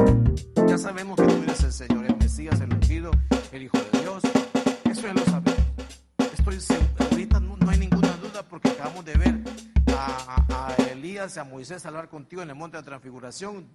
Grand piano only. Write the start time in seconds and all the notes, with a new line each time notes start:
0.56 F3 A3 C4 D#4 A4
1.18 F3 A#3 C4 D4 G4